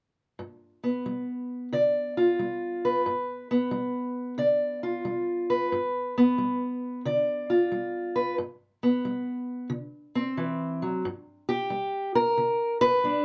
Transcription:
0.39 1.01 G2 medium
0.84 3.50 B3 soft
1.06 1.68 G3 medium
1.73 2.35 D3 medium
1.73 2.84 D5 medium
2.17 3.09 F4 medium
2.39 3.01 G3 medium
2.85 4.38 B4 medium
3.06 3.68 G2 medium
3.51 6.17 B3 medium
3.71 4.34 G3 medium
4.38 5.00 D3 medium
4.38 5.49 D5 medium
4.83 5.75 F4 medium
5.05 5.67 G3 medium
5.50 7.06 B4 medium
5.72 6.34 G2 medium
6.18 8.36 B3 medium
6.38 7.00 G3 medium
7.05 7.67 D3 medium
7.05 8.15 D5 medium
7.50 8.36 F4 medium
7.72 8.34 G3 medium
8.16 8.35 B4 medium
8.38 9.00 G2 medium
8.83 9.69 B3 medium
9.05 9.67 G3 medium
9.70 10.33 D3 medium
10.15 11.02 C4 medium
10.37 10.82 E3 medium
10.82 11.05 F#3 medium
11.05 11.67 G2 medium
11.49 12.15 G4 medium
11.70 12.32 G3 medium
12.15 12.81 A#4 medium
12.37 12.99 D3 medium
12.81 13.25 B4 loud
13.04 13.25 G3 medium
13.04 13.25 D4 soft

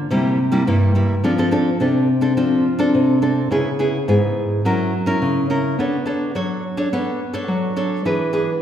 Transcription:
0.10 0.65 C3 medium
0.10 0.37 G3 medium
0.10 0.38 A#3 medium
0.10 0.38 E4 medium
0.52 0.62 G3 medium
0.52 0.62 A#3 medium
0.52 0.63 E4 medium
0.67 1.21 G2 medium
0.67 0.91 G3 medium
0.67 0.91 A#3 medium
0.67 0.92 E4 medium
0.95 1.14 G3 soft
0.95 1.14 A#3 soft
0.95 1.14 E4 medium
1.24 1.78 F3 medium
1.24 1.33 C4 medium
1.24 1.33 D4 medium
1.24 1.33 A4 medium
1.38 1.48 C4 medium
1.38 1.48 D4 medium
1.38 1.48 A4 medium
1.51 1.69 C4 medium
1.51 1.69 D4 medium
1.51 1.69 A4 medium
1.80 2.35 C3 medium
1.80 2.07 C4 medium
1.80 2.08 D4 soft
1.80 2.08 A4 medium
2.21 2.32 C4 medium
2.21 2.32 D4 medium
2.21 2.32 A4 medium
2.37 2.91 F3 medium
2.37 2.64 C4 medium
2.37 2.64 D4 medium
2.37 2.64 A4 medium
2.79 3.18 C4 medium
2.79 3.18 D4 medium
2.79 3.18 A4 medium
2.95 3.49 C3 medium
3.22 3.49 C4 medium
3.22 3.49 D4 soft
3.22 3.49 A4 medium
3.51 4.05 C#3 medium
3.51 3.68 B3 soft
3.51 3.68 E4 medium
3.51 3.68 G#4 medium
3.79 3.96 B3 medium
3.79 3.96 E4 medium
3.79 3.96 G#4 medium
4.08 4.62 G#2 medium
4.08 4.61 B3 medium
4.08 4.61 E4 medium
4.08 4.61 G#4 medium
4.65 5.19 F#3 medium
4.65 4.92 C#4 medium
4.65 4.92 E4 medium
4.65 4.92 A#4 medium
5.06 5.45 C#4 medium
5.06 5.45 E4 medium
5.06 5.45 A#4 medium
5.22 5.76 C#3 medium
5.50 5.76 C#4 medium
5.50 5.76 E4 medium
5.50 5.77 A#4 medium
5.79 6.33 B3 medium
5.79 5.96 D4 medium
5.79 5.96 A4 medium
5.79 5.96 C#5 medium
6.06 6.30 D4 medium
6.06 6.31 A4 medium
6.06 6.31 C#5 medium
6.35 6.89 F#3 medium
6.35 6.62 D4 soft
6.35 6.62 A4 medium
6.35 6.62 C#5 medium
6.77 6.87 D4 medium
6.77 6.87 A4 medium
6.77 6.88 C#5 medium
6.93 7.47 B3 medium
6.93 7.19 D4 medium
6.93 7.19 A4 medium
6.93 7.19 C#5 medium
7.33 7.72 D4 medium
7.33 7.72 A4 medium
7.33 7.73 C#5 medium
7.48 8.03 F#3 medium
7.76 8.03 D4 medium
7.76 8.03 A4 medium
7.76 8.03 C#5 medium
8.05 8.60 E3 medium
8.05 8.29 D4 medium
8.05 8.30 G#4 medium
8.05 8.30 B4 medium
8.33 8.50 D4 medium
8.33 8.50 G#4 medium
8.33 8.51 B4 medium

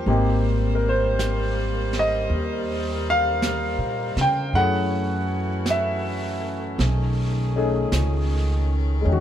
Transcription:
0.00 0.11 F4 medium
0.00 4.51 C5 medium
0.06 2.26 G#1 medium
0.06 4.51 G3 medium
0.06 4.54 A#3 soft
0.06 4.51 A#3 medium
0.06 4.55 C4 soft
0.06 4.55 D#4 soft
0.06 4.55 G4 medium
0.06 brush sweep soft
0.75 0.84 A#4 medium
0.89 1.94 C5 medium
1.19 brush sweep soft
1.19 snare soft
1.19 hi-hat pedal medium
1.93 snare soft
1.99 3.05 D#5 medium
2.30 3.75 D#2 medium
2.30 4.52 A#4 medium
2.30 brush sweep soft
3.10 4.17 F5 loud
3.42 brush sweep soft
3.42 snare soft
3.42 hi-hat pedal soft
3.78 4.14 A#2 soft
4.16 4.51 C#3 medium
4.16 snare soft
4.21 4.57 G5 medium
4.53 6.75 F#2 medium
4.53 6.79 E3 medium
4.53 6.80 A3 soft
4.53 8.90 A3 medium
4.53 6.80 C#4 soft
4.53 6.78 C#4 medium
4.53 6.81 E4 soft
4.53 6.78 F#4 medium
4.53 6.81 G#4 soft
4.53 5.64 F#5 loud
4.53 brush sweep soft
5.66 brush sweep soft
5.66 snare soft
5.66 hi-hat pedal soft
5.70 6.78 E5 medium
6.79 7.89 B1 medium
6.79 9.20 D#3 medium
6.79 9.20 C#4 medium
6.79 8.90 G#4 medium
6.79 brush sweep soft
6.79 snare soft
7.56 9.06 A3 medium
7.56 9.03 C#4 soft
7.56 9.07 D#4 soft
7.56 9.07 G#4 medium
7.92 9.02 C#2 medium
7.92 brush sweep soft
7.92 snare soft
7.92 hi-hat pedal medium
9.01 9.20 G#3 soft
9.01 9.20 C#4 soft
9.05 9.20 E2 medium
9.05 9.20 D#3 soft
9.05 9.20 G#3 medium
9.05 9.20 F#4 medium
9.05 brush sweep soft
9.13 9.20 F#4 medium

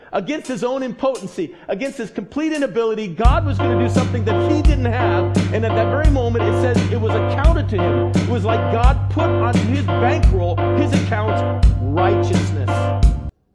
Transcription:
0.45 closed hi-hat soft
1.15 closed hi-hat medium
1.85 closed hi-hat soft
2.55 closed hi-hat soft
3.25 4.61 G1 medium
3.25 kick medium
3.25 closed hi-hat medium
3.59 3.83 F3 medium
3.59 3.82 B3 medium
3.59 3.82 D4 medium
3.59 3.82 F4 medium
3.95 snare medium
3.95 closed hi-hat medium
4.29 4.52 F3 medium
4.29 4.52 B3 medium
4.29 4.52 D4 medium
4.29 4.52 F4 medium
4.65 6.01 G1 medium
4.65 kick medium
4.65 closed hi-hat soft
5.00 5.23 F3 soft
5.00 5.22 B3 medium
5.00 5.22 D4 medium
5.00 5.22 F4 medium
5.35 snare loud
5.35 closed hi-hat soft
5.70 5.92 F3 medium
5.70 5.92 B3 medium
5.70 5.92 D4 medium
5.70 5.92 F4 medium
6.04 7.40 G1 medium
6.04 kick medium
6.04 closed hi-hat soft
6.39 6.62 F3 soft
6.39 6.62 B3 medium
6.39 6.62 D4 medium
6.39 6.62 F4 medium
6.74 snare loud
6.74 closed hi-hat soft
7.09 7.32 F3 soft
7.09 7.32 B3 medium
7.09 7.32 D4 medium
7.09 7.31 F4 medium
7.44 8.80 G1 medium
7.44 kick medium
7.44 closed hi-hat soft
7.79 8.02 F3 medium
7.79 8.02 B3 medium
7.79 8.01 D4 medium
7.79 8.01 F4 medium
8.14 snare medium
8.14 closed hi-hat soft
8.49 8.72 F3 medium
8.49 8.72 B3 medium
8.49 8.71 D4 medium
8.49 8.71 F4 medium
8.83 10.20 G1 medium
8.83 kick medium
8.83 closed hi-hat soft
9.19 9.42 F3 medium
9.19 9.42 B3 medium
9.19 9.41 D4 medium
9.19 9.41 F4 medium
9.53 snare medium
9.53 closed hi-hat medium
9.74 snare soft
9.88 10.12 F3 medium
9.88 10.11 B3 medium
9.88 10.11 D4 medium
9.88 10.11 F4 medium
10.23 11.59 G1 medium
10.23 kick medium
10.23 closed hi-hat soft
10.58 10.81 F3 medium
10.58 10.81 B3 medium
10.58 10.81 D4 medium
10.58 10.80 F4 medium
10.93 snare medium
10.93 closed hi-hat medium
11.28 11.51 F3 medium
11.28 11.51 B3 medium
11.28 11.51 D4 medium
11.28 11.50 F4 medium
11.63 12.99 G1 medium
11.63 kick loud
11.63 closed hi-hat soft
11.97 12.21 F3 medium
11.97 12.21 B3 medium
11.97 12.20 D4 medium
11.97 12.20 F4 medium
12.33 snare medium
12.33 closed hi-hat medium
12.68 12.91 F3 medium
12.68 12.91 B3 medium
12.68 12.90 D4 medium
12.68 12.90 F4 medium
13.03 13.29 D2 medium
13.03 kick medium
13.03 closed hi-hat medium

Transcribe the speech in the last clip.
against his own impotency, against his complete inability. God was going to do something that he didn't have. And at that very moment, it says it was accounted to him. It was like God put onto his bankroll, his account, righteousness.